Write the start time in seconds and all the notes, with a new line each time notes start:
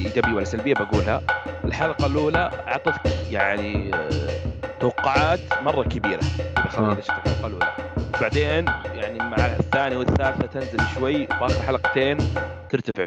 0.05 cowbell, djembe bass, shekere
0.23 bombo rim, bombo low, djembe bass
0.41 cowbell, djembe bass
0.58 bombo rim, cowbell, djembe slap
0.76 bombo rim, djembe slap
0.93 bombo low, cowbell, djembe bass, shekere
1.28 bombo rim, cowbell, djembe slap
1.46 cowbell, djembe slap, djembe tone
1.64 bombo low
1.82 bombo rim, cowbell
1.99 djembe bass, shekere
2.16 cowbell, djembe slap, djembe tone, shekere
2.34 bombo rim, bombo low, djembe slap
2.51 bombo rim, cowbell, djembe slap
2.70 bombo rim, cowbell
2.86 bombo rim, djembe tone
3.05 bombo low, cowbell, djembe bass, shekere
3.24 shekere
3.39 bombo rim, cowbell, djembe slap
3.57 cowbell, djembe slap, djembe tone
3.75 bombo low
3.93 bombo rim, cowbell
4.10 djembe bass, shekere
4.28 cowbell, djembe slap, djembe tone, shekere
4.45 bombo low, djembe slap
4.63 bombo rim, cowbell, djembe slap
4.80 bombo rim, cowbell
4.98 bombo rim, djembe tone
5.15 bombo low, cowbell, djembe bass, shekere
5.33 shekere
5.51 bombo rim, cowbell, djembe slap
5.68 cowbell, djembe slap, djembe tone
5.86 bombo low
6.04 bombo rim, cowbell
6.21 djembe bass, shekere
6.39 cowbell, djembe slap, djembe tone
6.56 bombo rim, bombo low, djembe slap
6.74 bombo rim, cowbell, djembe slap
6.91 bombo rim, cowbell
7.08 bombo rim, djembe tone
7.25 bombo rim, bombo low, cowbell, djembe bass, shekere
7.43 djembe slap
7.61 bombo rim, cowbell
7.78 cowbell, djembe slap, djembe tone
7.97 bombo low, shekere
8.13 bombo rim, cowbell, djembe slap, shekere
8.32 djembe slap, djembe bass, shekere
8.50 cowbell, djembe tone
8.67 bombo rim, bombo low
8.84 bombo rim, cowbell, djembe bass
9.02 cowbell, djembe slap
9.20 bombo rim, djembe slap
9.37 bombo low, cowbell, djembe bass, shekere
9.55 djembe slap
9.73 bombo rim, cowbell, djembe slap
9.90 cowbell, djembe tone
10.08 bombo rim, bombo low, djembe bass
10.25 bombo rim, cowbell, djembe slap
10.61 cowbell, djembe slap, djembe tone, shekere
10.78 bombo rim, bombo low, djembe bass, shekere
10.96 bombo rim, cowbell
11.13 bombo rim, cowbell, djembe slap
11.30 bombo rim, djembe slap, djembe tone
11.48 bombo low, cowbell, djembe bass, shekere
11.66 djembe slap
11.83 bombo rim, cowbell, djembe slap
12.01 cowbell, djembe tone
12.18 bombo rim, bombo low, djembe bass, shekere
12.36 bombo rim, cowbell, djembe slap